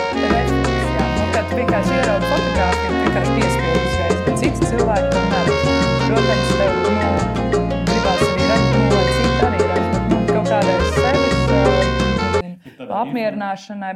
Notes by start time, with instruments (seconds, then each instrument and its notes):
Already playing: upright bass D#2, cuban tres C#4, trumpet A#4, flute F#5
0.12 nylon-string guitar A#3 C#4 F#4, cuban tres F#4, trumpet G#4, flute D#5, high conga, maracas
0.29 upright bass C2, nylon-string guitar D#3 A#3 C#4 F#4, high bongo, low bongo, high conga, claves, maracas
0.46 nylon-string guitar A#3 C#4 F#4, trumpet F#4, cuban tres C5, flute D#5, high conga, maracas
0.63 nylon-string guitar C3 D#3 A#3 C4 F#4, cuban tres C4, trumpet F#4, flute D#5, high bongo, high conga, maracas
0.81 trumpet D#4, flute C5, high bongo, high conga, claves, maracas
0.98 nylon-string guitar D#3 A#3 C4 F#4, cuban tres F#4, high bongo, high conga, maracas
1.16 upright bass F2, high bongo, high conga, maracas
1.32 cuban tres D#4, muted nylon-string guitar stroke, high bongo, high conga, maracas
1.50 nylon-string guitar D#3 A3 C4 F4, cuban tres C5, high bongo, high conga, claves, maracas
1.68 upright bass A#1, nylon-string guitar D#3 A3 C4 F4, trumpet D#4, flute C5, high bongo, low bongo, high conga, maracas
1.85 nylon-string guitar D#3 A3 C4 F4, trumpet F4, cuban tres F4, flute C#5, high conga, maracas
2.03 nylon-string guitar F3 G#3 C#4 F4, high bongo, high conga, claves, maracas
2.21 cuban tres G#4, trumpet C5, flute G#5, high conga, maracas
2.37 nylon-string guitar F3 G#3 C#4 F4, high bongo, high conga, maracas
2.54 upright bass D#2, cuban tres C#4, trumpet A#4, flute F#5, high conga, maracas
2.72 muted nylon-string guitar stroke, high bongo, high conga, claves, maracas
2.89 nylon-string guitar A#3 C#4 F#4, cuban tres F#4, trumpet F#4, flute D#5, high conga, maracas
3.06 upright bass C2, nylon-string guitar D#3 A#3 C#4, high bongo, low bongo, high conga, claves, maracas
3.23 nylon-string guitar A#3 C#4 F#4, trumpet G#4, cuban tres C5, flute F5, high conga, maracas
3.39 nylon-string guitar C3 D#3 A#3 C4 F#4, cuban tres C4, trumpet A#4, flute F#5, high bongo, high conga, maracas
3.58 trumpet C5, flute F#5, high bongo, high conga, claves, maracas
3.75 nylon-string guitar D#3 A#3 C4 F#4, cuban tres F#4, high bongo, high conga, maracas
3.92 upright bass F2, high bongo, high conga, maracas
4.10 cuban tres D#4, muted nylon-string guitar stroke, high bongo, high conga, maracas
4.27 upright bass C2, nylon-string guitar D#3 A3 C4 F4, cuban tres C5, high bongo, low conga, claves, maracas
4.44 upright bass A#1, nylon-string guitar D#3 A3 C4 F4, low bongo, low conga, maracas
4.62 nylon-string guitar D#3 A3 C4 F4, cuban tres F4, low bongo, low conga, maracas
4.78 nylon-string guitar F3 G#3 C#4 F4, cowbell, high conga, claves, maracas
4.95 cuban tres C#4, high conga, maracas
5.12 nylon-string guitar F3 G#3 C#4 F4, cuban tres F4, flute F4, trumpet A#4, cowbell, high conga, maracas
5.30 upright bass D#2, flute G#4, cuban tres A#4, trumpet C5, cowbell, maracas
5.47 flute A#4, trumpet C#5, muted nylon-string guitar stroke, cowbell, high conga, low conga, claves, maracas
5.64 nylon-string guitar A#3 C#4 F#4, cuban tres F#4, flute A#4, trumpet C#5, high conga, low conga, maracas
5.80 upright bass C2, nylon-string guitar D#3 A#3 C#4, cowbell, high conga, claves, maracas
5.85 nylon-string guitar F#4
5.98 nylon-string guitar A#3 C#4 F#4, cuban tres C4, flute F#4, trumpet A#4, cowbell, high conga, maracas
6.16 nylon-string guitar C3 D#3 A#3 C4 F#4, cuban tres C4, flute F#4, trumpet C5, cowbell, high conga, maracas
6.32 cuban tres D#4, high conga, claves
6.50 nylon-string guitar D#3 A#3 C4 F#4, cuban tres F#4, cowbell, high conga, maracas
6.67 upright bass F2, flute F4, trumpet A4, maracas
6.84 cuban tres C4, muted nylon-string guitar stroke, cowbell, high conga, maracas
7.01 nylon-string guitar D#3 A3 C4 F4, cuban tres D#4, high conga, claves
7.17 upright bass A#1, nylon-string guitar D#3 A3 C4 F4, cowbell, high conga, maracas
7.35 nylon-string guitar D#3 A3 C4 F4, cuban tres G#4, cowbell, high conga, maracas
7.52 nylon-string guitar F3 G#3 C#4 F4, cowbell, high conga, claves, maracas
7.69 cuban tres C#4, high conga
7.87 nylon-string guitar F3 G#3 C#4 F4, cuban tres F4, flute F4, trumpet A#4, cowbell, high conga, maracas
8.04 upright bass D#2, flute G#4, cuban tres A#4, trumpet C5, cowbell, maracas
8.17 flute C5, trumpet C#5 D#5, muted nylon-string guitar stroke
8.21 flute A#4, cowbell, high conga, low conga, claves, maracas
8.38 nylon-string guitar A#3 C#4 F#4, cuban tres F#4, flute A#4, trumpet C#5, high conga, low conga, maracas
8.55 upright bass C2, nylon-string guitar D#3 A#3 C#4 F#4, cowbell, high conga, claves, maracas
8.72 nylon-string guitar A#3 C#4 F#4, cuban tres C4, flute F#4, trumpet A#4, cowbell, high conga, maracas
8.89 nylon-string guitar C3 D#3 A#3 C4 F#4, cuban tres C4, flute F#4, trumpet C5, cowbell, high conga, maracas
9.07 cuban tres D#4, high conga, claves
9.24 nylon-string guitar D#3 A#3 C4 F#4, cuban tres F#4, cowbell, high conga, maracas
9.42 upright bass F2, flute F4, trumpet A4, high bongo, maracas
9.58 cuban tres C4, muted nylon-string guitar stroke, cowbell, high bongo, high conga, maracas
9.75 nylon-string guitar D#3 A3 C4 F4, cuban tres D#4, high bongo, high conga, claves
9.93 upright bass A#1, nylon-string guitar D#3 A3 C4 F4, cowbell, high conga, maracas
10.10 nylon-string guitar D#3 A3 C4 F4, cuban tres G#4, cowbell, low bongo, high conga, maracas
10.27 nylon-string guitar F3 G#3 C#4 F4, cowbell, high conga, claves, maracas
10.44 cuban tres C#4, high conga, maracas
10.62 nylon-string guitar F3 G#3 C#4 F4, flute F4, cuban tres F4, trumpet A#4, cowbell, high conga, maracas
10.79 upright bass D#2, flute G#4, cuban tres A#4, trumpet C5, cowbell, maracas
10.92 flute C5, trumpet D#5
10.96 flute A#4, trumpet C#5, muted nylon-string guitar stroke, cowbell, high conga, low conga, claves, maracas
11.13 nylon-string guitar A#3 C#4 F#4, cuban tres F#4, flute A#4, trumpet C#5, high conga, low conga
11.31 upright bass C2, nylon-string guitar D#3 A#3 C#4 F#4, cowbell, high conga, claves, maracas
11.48 nylon-string guitar A#3 C#4 F#4, cuban tres C4, flute F#4, trumpet A#4, cowbell, high conga, maracas
11.65 nylon-string guitar C3 D#3 A#3 C4 F#4, cuban tres C4, flute F#4, trumpet C5, cowbell, high conga, maracas
11.81 cuban tres D#4, high conga, claves, maracas
11.99 nylon-string guitar D#3 A#3 C4 F#4, cuban tres F#4, cowbell, high conga, maracas
12.16 upright bass F2, flute F4, trumpet A4, maracas
12.33 cuban tres C4, muted nylon-string guitar stroke, cowbell, high conga, maracas